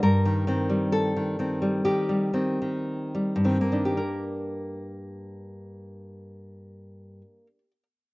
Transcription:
\new Staff \with { instrumentName = "Nylon-string guitar" } { \clef bass \time 4/4 \key g \minor \tempo 4 = 58 << { bes'4 a'4 g'4. r8 | <g, bes d' g' bes'>1 | } \\ { g,16 ees16 <ees c'>16 g8 ees16 <ees c'>16 g16 ees16 g16 <ees c'>16 ees8 g16 <ees c'>16 ees16 | r1 | } >> }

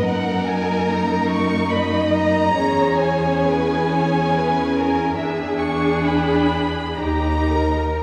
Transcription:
<<
  \new Staff \with { instrumentName = "Violin section" } { \time 3/4 \key dis \phrygian \tempo 4 = 69 fis''8 gis''8 ais''8 cis'''8 b''8 ais''8~ | ais''8 gis''2~ gis''8 | e''8 cis'''8 b''4 ais''4 | }
  \new Staff \with { instrumentName = "Violin section" } { \time 3/4 \key dis \phrygian ais'2 dis''4 | cis''4 b'8 cis''8 b'8 ais'8 | gis'2 g'8 ais'8 | }
  \new Staff \with { instrumentName = "Viola section" } { \time 3/4 \key dis \phrygian << { dis'2. | gis'2. | gis'2 g'8 ais'8 | } \\ { ais2. | cis'2. | d'2 dis'4 | } >> }
  \new Staff \with { instrumentName = "Cello section" } { \clef bass \time 3/4 \key dis \phrygian fis,2. | e,2. | e,2 dis,4 | }
>>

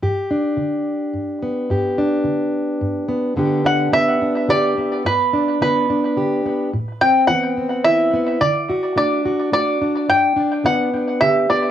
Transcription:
<<
  \new Staff \with { instrumentName = "Five-string banjo" } { \time 3/4 \key g \major \tempo 4 = 107 r2. | r2. | r8 fis''8 e''4 d''4 | b'4 b'4. r8 |
r8 g''8 fis''4 e''4 | d''4 d''4 d''4 | g''4 fis''4 e''8 d''8 | }
  \new Staff \with { instrumentName = "Steel-string acoustic guitar" } { \time 3/4 \key g \major << { g'8 d'2 b8 | g'8 d'2 b8 | <d b d' g'>8 d'8 b8 d'8 g'8 b8 | r8 d'8 b8 d'8 g'8 b8 |
r8 c'8 b8 c'8 e'8 b8 | r8 fis'8 d'8 fis'8 fis'8 d'8 | r8 d'8 b8 d'8 g'8 b8 | } \\ { g,4 d4 g,4 | g,4 d4 g,4 | g,4 d4 d4 | g,4 d4 d4 |
a,4 e4 e4 | d4 a4 a4 | g,4 d4 d4 | } >> }
>>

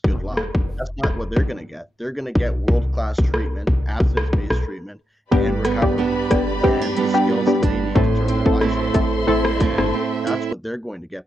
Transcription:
<<
  \new Staff \with { instrumentName = "String section" } { \time 4/4 \key a \minor \tempo 4 = 91 r1 | r1 | <g' b' d'' b''>1 | <a' c'' e'' c'''>1 | }
  \new Staff \with { instrumentName = "Synth stab" } { \time 4/4 \key a \minor r1 | r1 | <g b d' g'>16 r8 <g b d' g'>16 r8 <g b d' g'>16 r16 <g b d' g'>8. <g b d' g'>16 r16 <g b d' g'>16 r8 | <a c' e' a'>8. <a c' e' a'>16 r8 <a c' e' a'>16 r16 <a c' e' a'>16 r8 <a c' e' a'>16 r4 | }
  \new Staff \with { instrumentName = "Nylon-string guitar" } { \time 4/4 \key a \minor r1 | r1 | g,8 b8 <g b d'>4 c'16 d'16 <g b d'>8 b8 d'8 | a,8 c'8 <a c' e'>4 e'8 <a c' e'>8 c'8 e'8 | }
  \new Staff \with { instrumentName = "FM bass" } { \clef bass \time 4/4 \key a \minor e,,8. f,,8. e,,8 r4. b,,8 | c,8. c,8. c,8 c,8. b,,16 r4 | g,,8. a,,8. g,,8 r4. g,,8 | a,,8. a,,8. a,,8 a,,8. g,,16 r4 | }
  \new DrumStaff \with { instrumentName = "Drums" } \drummode { \time 4/4 bd8 ss16 bd16 r8 <bd ss>8 bd4 r8 bd8 | bd8. bd16 ss8 bd8 bd16 ss16 bd16 ss16 r4 | bd8 <hh ss>16 bd16 r8 <hh bd ss>8 bd8 hh8 r8 <hh bd>8 | bd8 hh16 bd16 ss8 <hh bd>8 r16 ss16 <hh bd>16 ss16 r8 hh8 | }
>>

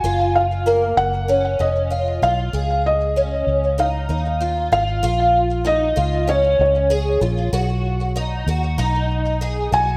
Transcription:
<<
  \new Staff \with { instrumentName = "Felt piano" } { \time 4/4 \key ais \phrygian \tempo 4 = 96 gis''8 eis''4 fis''4 dis''4 eis''8~ | eis''8 dis''4. eis''4. eis''8~ | eis''4 dis''4 cis''8 cis''4 r8 | r2. r8 gis''8 | }
  \new Staff \with { instrumentName = "Twelve-string acoustic guitar" } { \time 4/4 \key ais \phrygian eis'4 ais4 cis'8 cis'8 eis'8 eis'8 | gis'4 cis'4 dis'8 dis'8 eis'8 eis'8 | eis'4 dis'8 eis'8 cis'4 gis'8 eis'8 | fis'4 dis'8 fis'8 dis'4 gis'8 fis'8 | }
  \new Staff \with { instrumentName = "Fingered electric bass" } { \clef bass \time 4/4 \key ais \phrygian fis,,4. fis,,4 eis,,4 b,,8 | cis,4. cis,4 dis,4 gis,,8 | ais,,4. cis,4 cis,4 ais,,8 | b,,4. dis,8 b,,4. b,,8 | }
>>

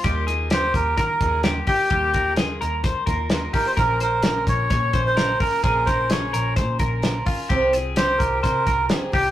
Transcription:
<<
  \new Staff \with { instrumentName = "Clean electric guitar" } { \time 4/4 \key bes \dorian \tempo 4 = 129 g'8 aes'8 g'4 bes'8 aes'8 g'8 g'8 | g'8 bes'8 aes'8 bes'8 c''8 bes'4 g'8 | bes'8 c''8 bes'4 des''8 c''8 bes'8 bes'8 | aes'8 bes'8 aes'8 bes'8 c''8 bes'4 f'8 |
g'8 aes'8 g'4 c''8 bes'8 aes'8 g'8 | }
  \new Staff \with { instrumentName = "Melodica" } { \time 4/4 \key bes \dorian r4 c''8 bes'8 bes'4 r8 g'8~ | g'4 r2 r8 bes'16 c''16 | bes'8 bes'4 des''4~ des''16 c''8. bes'8 | bes'8 c''8 des''4 r2 |
r4 c''8 bes'8 bes'4 r8 g'8 | }
  \new Staff \with { instrumentName = "Steel-string acoustic guitar" } { \time 4/4 \key bes \dorian <ees g bes ees' f'>8 <bes ees' f'>8 <ees' f'>4. <bes ees' f'>8 <g bes ees' f'>8 <bes ees' f'>8 | <ees g bes ees' f'>8 <bes ees' f'>8 <g bes ees' f'>4. <bes ees' f'>8 <g bes ees' f'>8 <bes ees' f'>8 | <bes, f bes des' f'>8 <bes des' f'>8 <f bes des' f'>4. <bes des' f'>8 <f bes des' f'>8 <bes des' f'>8 | <bes, f bes des' f'>8 <bes des' f'>8 <f bes des' f'>4. <bes des' f'>8 <f bes des' f'>8 <bes des' f'>8 |
<c f c' f' g'>8 <c' f' g'>8 <f c' f' g'>4. <c' f' g'>8 <f c' f' g'>8 <c' f' g'>8 | }
  \new Staff \with { instrumentName = "Picked electric bass" } { \clef bass \time 4/4 \key bes \dorian ees,4. ees,8 ees8 ees,4 r8 | ees,4. ees,8. r16 ees,4 r8 | bes,,4. bes,,8 bes,8 bes,,4 r8 | bes,,4. bes,,8 bes,8 bes,,4 r8 |
c,4. c,8 c8 c,8 g,,8 c,8 | }
  \new DrumStaff \with { instrumentName = "Drums" } \drummode { \time 4/4 <hh bd>8 hh8 <hh sn>8 <hh bd>8 <hh bd sn>8 <hh bd>8 <hh sn>8 <hho bd>8 | <hh bd>8 <hh bd>8 <hh sn>8 hh8 <hh bd sn>8 <hh bd>8 <hh sn>8 <hho bd>8 | <hh bd>8 hh8 <hh sn>8 <hh bd>8 <hh bd sn>8 <hh bd>8 <hh sn>8 <hho bd>8 | <hh bd>8 <hh bd>8 <hh sn>8 hh8 <hh bd sn>8 <hh bd>8 <hh sn>8 <hho bd>8 |
<hh bd>8 hh8 <hh sn>8 <hh bd>8 <hh bd sn>8 <hh bd>8 <hh sn>8 <hho bd>8 | }
>>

